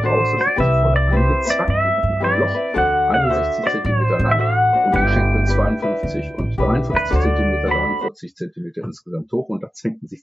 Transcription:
Already playing: upright bass A1
0.03 ukulele D4 F#4 A4 C5, pedal steel guitar C5
0.37 ukulele D4 F#4 C5
0.41 pedal steel guitar D5
0.56 upright bass C2, ukulele C4 E4 G4 B4
0.60 pedal steel guitar E5
0.96 pedal steel guitar D5
1.11 ukulele C4 E4 G4 B4
1.17 pedal steel guitar C5
1.45 ukulele C4 E4 B4
1.50 pedal steel guitar D5
1.68 upright bass G2, pedal steel guitar E5
2.03 upright bass G2
2.20 ukulele C4 E4 G4 B4
2.24 pedal steel guitar D5
2.54 ukulele C4 E4 B4
2.74 upright bass D2, ukulele D4 F#4 A4 C5
2.78 pedal steel guitar F#5
3.14 pedal steel guitar E5
3.29 ukulele D4 F#4 A4 C5
3.63 ukulele D4 F#4 C5, pedal steel guitar D5
3.85 upright bass A1, pedal steel guitar C#5
4.03 pedal steel guitar C5
4.19 upright bass A1
4.31 pedal steel guitar E5
4.37 ukulele D4 F#4 A4 C5, pedal steel guitar F#5
4.73 ukulele D4 F#4 C5
4.92 upright bass G1, ukulele D4 E4 G4 B4, pedal steel guitar G5
5.47 ukulele D4 E4 G4 B4
5.82 ukulele D4 E4 B4
6.03 upright bass D2
6.38 upright bass A1
6.58 upright bass B1, ukulele D4 E4 G4 B4
6.90 upright bass D2, ukulele D4 E4 B4
6.96 pedal steel guitar B4
7.10 upright bass D2, ukulele D4 F#4 A4 C5
7.16 pedal steel guitar D5
7.66 ukulele D4 F#4 A4 C5
7.71 pedal steel guitar B5
8.01 ukulele D4 F#4 C5

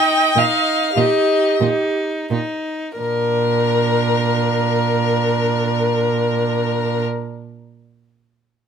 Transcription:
Already playing: violin D#4 G5, viola D#5
0.36 cello A#2, violin D#4 F5
0.95 cello A#2, violin D#4 D#5, viola G4
1.61 cello A#2, violin D#4
2.31 cello A#2, violin D#4
2.99 cello A#2, viola D4, violin A#4

